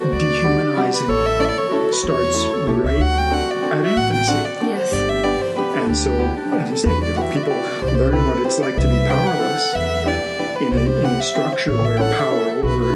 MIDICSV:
0, 0, Header, 1, 5, 480
1, 0, Start_track
1, 0, Key_signature, 1, "major"
1, 0, Tempo, 320684
1, 175, Time_signature, 3, 2, 24, 8
1, 10256, Key_signature, 1, "minor"
1, 19369, End_track
2, 0, Start_track
2, 0, Title_t, "Violin"
2, 0, Program_c, 0, 40
2, 37, Note_on_c, 0, 72, 66
2, 187, Note_on_c, 0, 74, 93
2, 209, Note_off_c, 0, 72, 0
2, 1137, Note_off_c, 0, 74, 0
2, 1400, Note_on_c, 0, 71, 82
2, 1640, Note_on_c, 0, 73, 93
2, 1663, Note_off_c, 0, 71, 0
2, 1888, Note_on_c, 0, 76, 95
2, 1910, Note_off_c, 0, 73, 0
2, 2098, Note_on_c, 0, 74, 91
2, 2121, Note_off_c, 0, 76, 0
2, 2161, Note_on_c, 0, 76, 65
2, 2183, Note_off_c, 0, 74, 0
2, 2227, Note_on_c, 0, 74, 90
2, 2250, Note_off_c, 0, 76, 0
2, 2356, Note_on_c, 0, 73, 81
2, 2379, Note_off_c, 0, 74, 0
2, 2584, Note_on_c, 0, 69, 78
2, 2606, Note_off_c, 0, 73, 0
2, 2878, Note_on_c, 0, 71, 70
2, 2900, Note_off_c, 0, 69, 0
2, 3033, Note_off_c, 0, 71, 0
2, 3061, Note_on_c, 0, 73, 98
2, 3952, Note_off_c, 0, 73, 0
2, 4284, Note_on_c, 0, 76, 81
2, 4510, Note_on_c, 0, 78, 100
2, 4533, Note_off_c, 0, 76, 0
2, 4762, Note_on_c, 0, 79, 89
2, 4784, Note_off_c, 0, 78, 0
2, 4991, Note_on_c, 0, 78, 91
2, 5013, Note_off_c, 0, 79, 0
2, 5247, Note_on_c, 0, 74, 76
2, 5270, Note_off_c, 0, 78, 0
2, 5464, Note_off_c, 0, 74, 0
2, 5749, Note_on_c, 0, 76, 87
2, 5945, Note_on_c, 0, 78, 102
2, 5967, Note_off_c, 0, 76, 0
2, 6169, Note_off_c, 0, 78, 0
2, 6178, Note_on_c, 0, 79, 98
2, 6402, Note_on_c, 0, 78, 94
2, 6424, Note_off_c, 0, 79, 0
2, 6666, Note_on_c, 0, 74, 78
2, 6688, Note_off_c, 0, 78, 0
2, 6888, Note_off_c, 0, 74, 0
2, 7134, Note_on_c, 0, 72, 84
2, 7381, Note_on_c, 0, 74, 94
2, 7404, Note_off_c, 0, 72, 0
2, 7618, Note_on_c, 0, 76, 94
2, 7641, Note_off_c, 0, 74, 0
2, 7836, Note_on_c, 0, 74, 81
2, 7858, Note_off_c, 0, 76, 0
2, 8107, Note_on_c, 0, 72, 68
2, 8130, Note_off_c, 0, 74, 0
2, 8322, Note_on_c, 0, 71, 74
2, 8345, Note_off_c, 0, 72, 0
2, 8666, Note_on_c, 0, 69, 67
2, 8688, Note_off_c, 0, 71, 0
2, 8815, Note_on_c, 0, 67, 79
2, 8837, Note_off_c, 0, 69, 0
2, 9775, Note_off_c, 0, 67, 0
2, 10021, Note_on_c, 0, 69, 66
2, 10242, Note_off_c, 0, 69, 0
2, 10281, Note_on_c, 0, 71, 87
2, 10503, Note_off_c, 0, 71, 0
2, 10530, Note_on_c, 0, 74, 74
2, 10721, Note_on_c, 0, 78, 62
2, 10743, Note_off_c, 0, 74, 0
2, 10795, Note_on_c, 0, 76, 76
2, 10818, Note_off_c, 0, 78, 0
2, 11027, Note_on_c, 0, 74, 68
2, 11049, Note_off_c, 0, 76, 0
2, 11127, Note_on_c, 0, 76, 52
2, 11150, Note_off_c, 0, 74, 0
2, 11187, Note_on_c, 0, 74, 81
2, 11209, Note_off_c, 0, 76, 0
2, 11708, Note_on_c, 0, 72, 89
2, 11730, Note_off_c, 0, 74, 0
2, 11796, Note_on_c, 0, 74, 71
2, 11819, Note_off_c, 0, 72, 0
2, 11901, Note_on_c, 0, 72, 82
2, 11923, Note_off_c, 0, 74, 0
2, 12156, Note_off_c, 0, 72, 0
2, 12165, Note_on_c, 0, 71, 86
2, 12632, Note_on_c, 0, 72, 85
2, 12655, Note_off_c, 0, 71, 0
2, 12912, Note_on_c, 0, 74, 75
2, 12934, Note_off_c, 0, 72, 0
2, 13139, Note_on_c, 0, 76, 93
2, 13162, Note_off_c, 0, 74, 0
2, 13628, Note_on_c, 0, 79, 97
2, 13650, Note_off_c, 0, 76, 0
2, 13868, Note_on_c, 0, 78, 96
2, 13890, Note_off_c, 0, 79, 0
2, 14599, Note_on_c, 0, 76, 101
2, 14621, Note_off_c, 0, 78, 0
2, 15088, Note_on_c, 0, 74, 87
2, 15110, Note_off_c, 0, 76, 0
2, 15801, Note_on_c, 0, 71, 73
2, 15824, Note_off_c, 0, 74, 0
2, 16029, Note_on_c, 0, 72, 82
2, 16052, Note_off_c, 0, 71, 0
2, 16121, Note_on_c, 0, 74, 68
2, 16143, Note_off_c, 0, 72, 0
2, 16263, Note_on_c, 0, 72, 85
2, 16285, Note_off_c, 0, 74, 0
2, 16529, Note_on_c, 0, 78, 82
2, 16551, Note_off_c, 0, 72, 0
2, 16765, Note_on_c, 0, 76, 86
2, 16787, Note_off_c, 0, 78, 0
2, 17249, Note_on_c, 0, 72, 74
2, 17271, Note_off_c, 0, 76, 0
2, 17491, Note_on_c, 0, 73, 84
2, 17513, Note_off_c, 0, 72, 0
2, 17738, Note_on_c, 0, 76, 79
2, 17761, Note_off_c, 0, 73, 0
2, 17916, Note_on_c, 0, 79, 69
2, 17938, Note_off_c, 0, 76, 0
2, 17980, Note_on_c, 0, 78, 88
2, 18002, Note_off_c, 0, 79, 0
2, 18245, Note_on_c, 0, 76, 78
2, 18268, Note_off_c, 0, 78, 0
2, 18699, Note_on_c, 0, 69, 73
2, 18722, Note_off_c, 0, 76, 0
2, 18914, Note_off_c, 0, 69, 0
2, 18939, Note_on_c, 0, 71, 86
2, 19146, Note_off_c, 0, 71, 0
2, 19185, Note_on_c, 0, 71, 89
2, 19369, Note_off_c, 0, 71, 0
2, 19369, End_track
3, 0, Start_track
3, 0, Title_t, "Clarinet"
3, 0, Program_c, 1, 71
3, 0, Note_on_c, 1, 66, 88
3, 648, Note_on_c, 1, 67, 83
3, 670, Note_off_c, 1, 66, 0
3, 1605, Note_off_c, 1, 67, 0
3, 1620, Note_on_c, 1, 69, 114
3, 2497, Note_off_c, 1, 69, 0
3, 2523, Note_on_c, 1, 66, 90
3, 3435, Note_off_c, 1, 66, 0
3, 3503, Note_on_c, 1, 64, 66
3, 3736, Note_off_c, 1, 64, 0
3, 3784, Note_on_c, 1, 69, 82
3, 3993, Note_off_c, 1, 69, 0
3, 4021, Note_on_c, 1, 67, 82
3, 4367, Note_off_c, 1, 67, 0
3, 4410, Note_on_c, 1, 67, 66
3, 4481, Note_on_c, 1, 66, 92
3, 4504, Note_off_c, 1, 67, 0
3, 6961, Note_off_c, 1, 66, 0
3, 7347, Note_on_c, 1, 67, 91
3, 8247, Note_off_c, 1, 67, 0
3, 8324, Note_on_c, 1, 67, 92
3, 8799, Note_on_c, 1, 62, 78
3, 8821, Note_off_c, 1, 67, 0
3, 9271, Note_on_c, 1, 64, 66
3, 9293, Note_off_c, 1, 62, 0
3, 9516, Note_off_c, 1, 64, 0
3, 9525, Note_on_c, 1, 62, 80
3, 9984, Note_off_c, 1, 62, 0
3, 10269, Note_on_c, 1, 66, 78
3, 11680, Note_on_c, 1, 67, 83
3, 11703, Note_off_c, 1, 66, 0
3, 12182, Note_on_c, 1, 69, 78
3, 12204, Note_off_c, 1, 67, 0
3, 12641, Note_off_c, 1, 69, 0
3, 12650, Note_on_c, 1, 67, 82
3, 13140, Note_on_c, 1, 71, 101
3, 13162, Note_off_c, 1, 67, 0
3, 14058, Note_on_c, 1, 69, 86
3, 14081, Note_off_c, 1, 71, 0
3, 14563, Note_on_c, 1, 71, 93
3, 14585, Note_off_c, 1, 69, 0
3, 15019, Note_on_c, 1, 67, 70
3, 15041, Note_off_c, 1, 71, 0
3, 15774, Note_off_c, 1, 67, 0
3, 16022, Note_on_c, 1, 67, 79
3, 17016, Note_off_c, 1, 67, 0
3, 17458, Note_on_c, 1, 69, 87
3, 18890, Note_on_c, 1, 66, 93
3, 18913, Note_off_c, 1, 69, 0
3, 19369, Note_off_c, 1, 66, 0
3, 19369, End_track
4, 0, Start_track
4, 0, Title_t, "Five-string banjo"
4, 0, Program_c, 2, 105
4, 658, Note_on_c, 2, 59, 61
4, 664, Note_on_c, 2, 55, 60
4, 674, Note_on_c, 2, 66, 70
4, 680, Note_on_c, 2, 62, 53
4, 901, Note_off_c, 2, 59, 0
4, 902, Note_off_c, 2, 55, 0
4, 909, Note_off_c, 2, 62, 0
4, 909, Note_off_c, 2, 66, 0
4, 1148, Note_on_c, 2, 55, 73
4, 1157, Note_on_c, 2, 66, 90
4, 1158, Note_on_c, 2, 59, 73
4, 1159, Note_on_c, 2, 62, 67
4, 1386, Note_off_c, 2, 55, 0
4, 1386, Note_off_c, 2, 62, 0
4, 1388, Note_off_c, 2, 66, 0
4, 1390, Note_off_c, 2, 59, 0
4, 2086, Note_on_c, 2, 57, 65
4, 2088, Note_on_c, 2, 61, 57
4, 2096, Note_on_c, 2, 64, 60
4, 2104, Note_on_c, 2, 69, 71
4, 2324, Note_off_c, 2, 57, 0
4, 2324, Note_off_c, 2, 61, 0
4, 2329, Note_off_c, 2, 64, 0
4, 2331, Note_off_c, 2, 69, 0
4, 2562, Note_on_c, 2, 57, 65
4, 2568, Note_on_c, 2, 61, 67
4, 2572, Note_on_c, 2, 64, 62
4, 2573, Note_on_c, 2, 69, 79
4, 2800, Note_off_c, 2, 57, 0
4, 2803, Note_off_c, 2, 61, 0
4, 2803, Note_off_c, 2, 64, 0
4, 2804, Note_off_c, 2, 69, 0
4, 3504, Note_on_c, 2, 57, 66
4, 3504, Note_on_c, 2, 61, 56
4, 3508, Note_on_c, 2, 64, 52
4, 3511, Note_on_c, 2, 69, 76
4, 3754, Note_off_c, 2, 61, 0
4, 3755, Note_off_c, 2, 57, 0
4, 3755, Note_off_c, 2, 64, 0
4, 3758, Note_off_c, 2, 69, 0
4, 3997, Note_on_c, 2, 57, 59
4, 4009, Note_on_c, 2, 64, 64
4, 4012, Note_on_c, 2, 61, 66
4, 4019, Note_on_c, 2, 69, 70
4, 4248, Note_off_c, 2, 57, 0
4, 4250, Note_off_c, 2, 64, 0
4, 4254, Note_off_c, 2, 61, 0
4, 4257, Note_off_c, 2, 69, 0
4, 4946, Note_on_c, 2, 60, 63
4, 4956, Note_on_c, 2, 69, 72
4, 4958, Note_on_c, 2, 62, 52
4, 4968, Note_on_c, 2, 66, 53
4, 5202, Note_off_c, 2, 60, 0
4, 5206, Note_off_c, 2, 62, 0
4, 5207, Note_off_c, 2, 69, 0
4, 5213, Note_off_c, 2, 66, 0
4, 5421, Note_on_c, 2, 60, 61
4, 5433, Note_on_c, 2, 62, 50
4, 5438, Note_on_c, 2, 66, 52
4, 5443, Note_on_c, 2, 69, 72
4, 5680, Note_off_c, 2, 60, 0
4, 5686, Note_off_c, 2, 62, 0
4, 5689, Note_off_c, 2, 66, 0
4, 5689, Note_off_c, 2, 69, 0
4, 6399, Note_on_c, 2, 60, 66
4, 6405, Note_on_c, 2, 66, 63
4, 6415, Note_on_c, 2, 69, 81
4, 6419, Note_on_c, 2, 62, 64
4, 6643, Note_off_c, 2, 60, 0
4, 6648, Note_off_c, 2, 66, 0
4, 6649, Note_off_c, 2, 62, 0
4, 6650, Note_off_c, 2, 69, 0
4, 6890, Note_on_c, 2, 60, 55
4, 6896, Note_on_c, 2, 66, 60
4, 6899, Note_on_c, 2, 62, 58
4, 6906, Note_on_c, 2, 69, 64
4, 7129, Note_off_c, 2, 60, 0
4, 7132, Note_off_c, 2, 66, 0
4, 7133, Note_off_c, 2, 62, 0
4, 7137, Note_off_c, 2, 69, 0
4, 7841, Note_on_c, 2, 59, 67
4, 7841, Note_on_c, 2, 67, 63
4, 7846, Note_on_c, 2, 62, 68
4, 7854, Note_on_c, 2, 71, 76
4, 8080, Note_off_c, 2, 59, 0
4, 8083, Note_off_c, 2, 67, 0
4, 8085, Note_off_c, 2, 62, 0
4, 8089, Note_off_c, 2, 71, 0
4, 8326, Note_on_c, 2, 59, 69
4, 8340, Note_on_c, 2, 67, 57
4, 8345, Note_on_c, 2, 62, 62
4, 8352, Note_on_c, 2, 71, 70
4, 8563, Note_off_c, 2, 59, 0
4, 8570, Note_off_c, 2, 62, 0
4, 8572, Note_off_c, 2, 67, 0
4, 8576, Note_off_c, 2, 71, 0
4, 9261, Note_on_c, 2, 67, 50
4, 9266, Note_on_c, 2, 59, 67
4, 9268, Note_on_c, 2, 62, 60
4, 9281, Note_on_c, 2, 71, 65
4, 9515, Note_off_c, 2, 59, 0
4, 9517, Note_off_c, 2, 67, 0
4, 9518, Note_off_c, 2, 62, 0
4, 9526, Note_off_c, 2, 71, 0
4, 9752, Note_on_c, 2, 62, 67
4, 9758, Note_on_c, 2, 59, 61
4, 9763, Note_on_c, 2, 67, 54
4, 9769, Note_on_c, 2, 71, 69
4, 10012, Note_off_c, 2, 62, 0
4, 10013, Note_off_c, 2, 59, 0
4, 10017, Note_off_c, 2, 67, 0
4, 10020, Note_off_c, 2, 71, 0
4, 10735, Note_on_c, 2, 64, 55
4, 10737, Note_on_c, 2, 67, 56
4, 10739, Note_on_c, 2, 66, 55
4, 10749, Note_on_c, 2, 71, 63
4, 10989, Note_off_c, 2, 64, 0
4, 10990, Note_off_c, 2, 66, 0
4, 10991, Note_off_c, 2, 67, 0
4, 10997, Note_off_c, 2, 71, 0
4, 11219, Note_on_c, 2, 64, 60
4, 11220, Note_on_c, 2, 66, 48
4, 11232, Note_on_c, 2, 67, 58
4, 11235, Note_on_c, 2, 71, 59
4, 11470, Note_off_c, 2, 66, 0
4, 11472, Note_off_c, 2, 64, 0
4, 11477, Note_off_c, 2, 71, 0
4, 11478, Note_off_c, 2, 67, 0
4, 12163, Note_on_c, 2, 60, 56
4, 12165, Note_on_c, 2, 67, 53
4, 12172, Note_on_c, 2, 64, 63
4, 12173, Note_on_c, 2, 71, 59
4, 12420, Note_off_c, 2, 60, 0
4, 12422, Note_off_c, 2, 64, 0
4, 12422, Note_off_c, 2, 67, 0
4, 12422, Note_off_c, 2, 71, 0
4, 12640, Note_on_c, 2, 67, 54
4, 12644, Note_on_c, 2, 60, 66
4, 12650, Note_on_c, 2, 64, 52
4, 12658, Note_on_c, 2, 71, 65
4, 12896, Note_off_c, 2, 60, 0
4, 12896, Note_off_c, 2, 64, 0
4, 12897, Note_off_c, 2, 67, 0
4, 12898, Note_off_c, 2, 71, 0
4, 13605, Note_on_c, 2, 60, 68
4, 13617, Note_on_c, 2, 64, 64
4, 13624, Note_on_c, 2, 69, 58
4, 13631, Note_on_c, 2, 72, 73
4, 13853, Note_off_c, 2, 60, 0
4, 13861, Note_off_c, 2, 64, 0
4, 13862, Note_off_c, 2, 69, 0
4, 13862, Note_off_c, 2, 72, 0
4, 14072, Note_on_c, 2, 60, 57
4, 14079, Note_on_c, 2, 64, 54
4, 14081, Note_on_c, 2, 69, 63
4, 14093, Note_on_c, 2, 72, 72
4, 14326, Note_off_c, 2, 60, 0
4, 14330, Note_off_c, 2, 64, 0
4, 14330, Note_off_c, 2, 69, 0
4, 14337, Note_off_c, 2, 72, 0
4, 15047, Note_on_c, 2, 62, 67
4, 15055, Note_on_c, 2, 67, 55
4, 15059, Note_on_c, 2, 64, 60
4, 15068, Note_on_c, 2, 71, 67
4, 15296, Note_off_c, 2, 62, 0
4, 15299, Note_off_c, 2, 64, 0
4, 15301, Note_off_c, 2, 67, 0
4, 15307, Note_off_c, 2, 71, 0
4, 15548, Note_on_c, 2, 64, 56
4, 15548, Note_on_c, 2, 67, 49
4, 15556, Note_on_c, 2, 62, 62
4, 15557, Note_on_c, 2, 71, 64
4, 15793, Note_off_c, 2, 62, 0
4, 15793, Note_off_c, 2, 64, 0
4, 15796, Note_off_c, 2, 67, 0
4, 15799, Note_off_c, 2, 71, 0
4, 16523, Note_on_c, 2, 60, 57
4, 16524, Note_on_c, 2, 67, 52
4, 16530, Note_on_c, 2, 64, 52
4, 16538, Note_on_c, 2, 71, 58
4, 16764, Note_off_c, 2, 60, 0
4, 16766, Note_off_c, 2, 67, 0
4, 16768, Note_off_c, 2, 64, 0
4, 16773, Note_off_c, 2, 71, 0
4, 16988, Note_on_c, 2, 60, 67
4, 16993, Note_on_c, 2, 64, 57
4, 16996, Note_on_c, 2, 67, 54
4, 17006, Note_on_c, 2, 71, 60
4, 17236, Note_off_c, 2, 60, 0
4, 17237, Note_off_c, 2, 64, 0
4, 17240, Note_off_c, 2, 67, 0
4, 17244, Note_off_c, 2, 71, 0
4, 17940, Note_on_c, 2, 61, 65
4, 17946, Note_on_c, 2, 64, 65
4, 17952, Note_on_c, 2, 69, 58
4, 17961, Note_on_c, 2, 73, 68
4, 18187, Note_off_c, 2, 61, 0
4, 18192, Note_off_c, 2, 64, 0
4, 18192, Note_off_c, 2, 69, 0
4, 18194, Note_off_c, 2, 73, 0
4, 18420, Note_on_c, 2, 61, 68
4, 18422, Note_on_c, 2, 64, 56
4, 18428, Note_on_c, 2, 69, 57
4, 18435, Note_on_c, 2, 73, 68
4, 18666, Note_off_c, 2, 61, 0
4, 18666, Note_off_c, 2, 64, 0
4, 18670, Note_off_c, 2, 69, 0
4, 18673, Note_off_c, 2, 73, 0
4, 19369, End_track
5, 0, Start_track
5, 0, Title_t, "Upright bass"
5, 0, Program_c, 3, 32
5, 186, Note_on_c, 3, 38, 82
5, 804, Note_off_c, 3, 38, 0
5, 1620, Note_on_c, 3, 33, 71
5, 2229, Note_off_c, 3, 33, 0
5, 3048, Note_on_c, 3, 40, 88
5, 3670, Note_off_c, 3, 40, 0
5, 3991, Note_on_c, 3, 35, 70
5, 4218, Note_off_c, 3, 35, 0
5, 4247, Note_on_c, 3, 37, 72
5, 4459, Note_off_c, 3, 37, 0
5, 4471, Note_on_c, 3, 38, 74
5, 5101, Note_off_c, 3, 38, 0
5, 5932, Note_on_c, 3, 33, 75
5, 6549, Note_off_c, 3, 33, 0
5, 7365, Note_on_c, 3, 31, 84
5, 7983, Note_off_c, 3, 31, 0
5, 8789, Note_on_c, 3, 38, 76
5, 9422, Note_off_c, 3, 38, 0
5, 10260, Note_on_c, 3, 40, 74
5, 10891, Note_off_c, 3, 40, 0
5, 11707, Note_on_c, 3, 36, 76
5, 12327, Note_off_c, 3, 36, 0
5, 13129, Note_on_c, 3, 36, 87
5, 13751, Note_off_c, 3, 36, 0
5, 14600, Note_on_c, 3, 40, 85
5, 15219, Note_off_c, 3, 40, 0
5, 16040, Note_on_c, 3, 36, 73
5, 16664, Note_off_c, 3, 36, 0
5, 17481, Note_on_c, 3, 33, 86
5, 18096, Note_off_c, 3, 33, 0
5, 18900, Note_on_c, 3, 35, 79
5, 19369, Note_off_c, 3, 35, 0
5, 19369, End_track
0, 0, End_of_file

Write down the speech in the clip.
dehumanizing starts right at infancy Yes. and so, as you say, you know, people learn what it's like to be powerless in a in a structure where power over